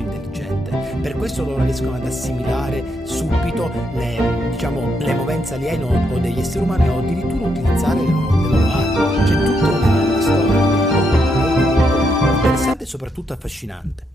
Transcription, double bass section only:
0.06 0.14 G1 soft
0.50 0.58 G1 soft
0.71 0.79 C2 medium
0.93 1.01 C2 soft
1.14 1.22 C2 soft
1.36 1.44 C2 soft
1.58 1.66 C2 medium
1.80 1.88 C2 soft
2.02 2.10 C2 soft
2.23 2.31 C2 soft
2.45 2.53 C2 medium
2.67 2.75 C2 soft
3.10 3.18 C2 soft
3.31 3.39 A#1 medium
3.53 3.61 A#1 soft
3.75 3.83 A#1 soft
3.97 4.05 A#1 soft
4.19 4.27 A#1 medium
4.41 4.49 A#1 soft
4.63 4.71 A#1 soft
4.84 4.92 A#1 soft
5.06 5.14 A#1 medium
5.28 5.36 A#1 soft
5.71 5.79 A#1 soft
5.93 6.01 F1 medium
6.14 6.22 F1 soft
6.37 6.45 F1 soft
6.58 6.66 F1 soft
6.79 6.87 F1 medium
7.01 7.09 F1 soft
7.22 7.30 F1 soft
7.44 7.52 F1 soft
7.66 7.74 F1 medium
7.88 7.96 F1 soft
8.32 8.40 F1 soft
8.54 8.62 G1 medium
8.75 8.83 G1 medium
8.97 9.05 G1 medium
9.18 9.26 G1 medium
9.40 9.48 G1 medium
9.62 9.70 G1 medium
9.83 9.91 G1 medium
10.27 10.35 G1 medium
10.49 10.57 G1 medium
10.70 10.78 G1 medium
10.92 11.00 G1 medium
11.13 11.21 C2 medium
11.34 11.42 C2 medium
11.57 11.65 C2 medium
11.78 11.86 C2 medium
12.00 12.08 C2 medium
12.21 12.29 C2 medium
12.42 12.50 C2 medium

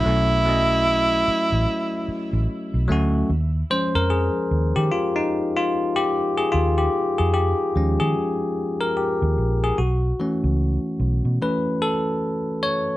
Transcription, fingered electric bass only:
0.06 1.23 B1 medium
1.28 muted fingered electric bass stroke soft
1.52 1.65 A1 medium
2.08 muted fingered electric bass stroke soft
2.33 2.46 A1 medium
2.74 2.86 B1 medium
2.89 3.22 D2 medium
3.29 3.62 D#2 medium
3.95 4.28 F2 medium
4.51 4.71 D#2 medium
4.77 4.89 D#3 medium
6.54 6.87 D#2 medium
7.19 7.52 F2 medium
7.76 7.96 D#2 medium
8.01 8.13 D#3 medium
9.22 9.35 D#2 medium
9.38 9.70 A#1 medium
9.78 10.11 B1 medium
10.44 10.76 C#2 medium
11.00 11.20 B1 medium
11.25 11.37 B2 medium

